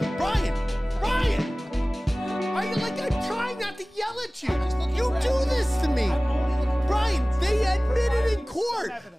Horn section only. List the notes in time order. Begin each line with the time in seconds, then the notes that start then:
Already playing: G3 E4 B4
2.07 G3 B3 D5
4.49 F#3 D4 C#5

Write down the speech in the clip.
did? Brian, Brian, are you like I'm trying not to yell at you? I'm just looking you for do evidence. this to me. I'm only looking for Brian, evidence. they You can provide admitted me in with some court. evidence.